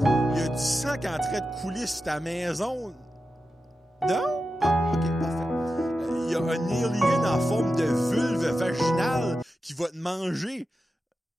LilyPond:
<<
  \new Staff \with { instrumentName = "Grand piano" } { \time 4/4 \key e \major \tempo 4 = 52 gis''4 fis''2 r8 <fis' fis''>8 | <gis' gis''>2 <cis'' cis'''>4. <b' b''>8 | }
  \new Staff \with { instrumentName = "Grand piano" } { \clef bass \time 4/4 \key e \major <b,, dis b fis'>1 | e,16 e16 e'16 b16 e'16 b16 e16 b,16 e16 b,16 e'16 b16 e'16 b16 e16 b,16 | }
>>